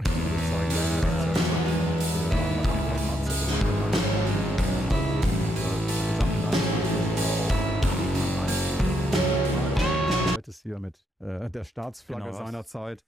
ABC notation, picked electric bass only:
X:1
M:4/4
L:1/8
Q:1/4=93
K:E
V:1 name="Picked electric bass" clef=bass
E,,3 E,,4 D,, | C,,3 G,,,3 B,,, C,, | A,,,3 A,,,4 G,,, | F,,,3 C,,3 D,, B,,, |]